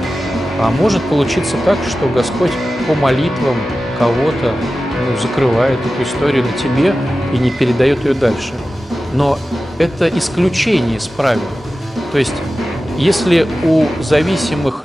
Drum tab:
CC |x---------------|----------------|x---x---x---x---|x---x---x---x---|
HH |----o---o---o---|----------------|----------------|----------------|
SD |----o-------o---|o---o-o-o---o-o-|----o-------o---|----o-------o---|
T1 |----------------|----------------|----------------|----------------|
T2 |----------------|----------------|----------------|----------------|
FT |----------------|----------------|----------------|----------------|
BD |o--o----o--o----|o-------o-------|o-----o-o-o-----|o-----o-o-o-----|

CC |x---x---x---x---|x---x-----------|x---------------|----------------|
HH |----------------|----------------|--o-o-o-o-o-o-o-|o-o-o-o-o-o-o-o-|
SD |----o-------o---|----o---o-------|----o-------o---|----o-------o---|
T1 |----------------|----------o-----|----------------|----------------|
T2 |----------------|------------o---|----------------|----------------|
FT |----------------|--------------o-|----------------|----------------|
BD |o-----o-o-o-----|o-----o-o-------|o-----o-o-------|o-----o-o-------|

CC |----------------|----------------|----------------|----------------|
HH |o-o-o-o-o-o-o-o-|o-o-o-o-o-o-o-o-|o-o-o-o-o-o-o-o-|o-o-o-o-o-o-o-o-|
SD |----o-------o---|----o-------o---|----o-------o---|----o-------o---|
T1 |----------------|----------------|----------------|----------------|
T2 |----------------|----------------|----------------|----------------|
FT |----------------|----------------|----------------|----------------|
BD |o-----o-o-----o-|------o-o-------|o-----o-o-------|o-----o-o-------|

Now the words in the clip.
А может получиться так, что Господь по молитвам кого-то ну, закрывает эту историю на тебе и не передает ее дальше. Но это исключение из правил. То есть если у зависимых